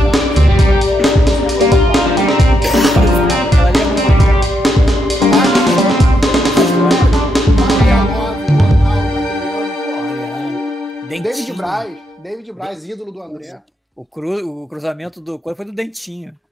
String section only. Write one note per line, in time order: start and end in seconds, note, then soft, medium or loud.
0.00 7.77 G4 medium
0.00 7.77 D5 medium
0.00 0.58 D6 medium
0.59 4.19 A#5 medium
4.19 7.79 C6 medium
7.82 12.04 D4 medium
7.82 12.04 A#4 medium
7.82 12.04 G5 medium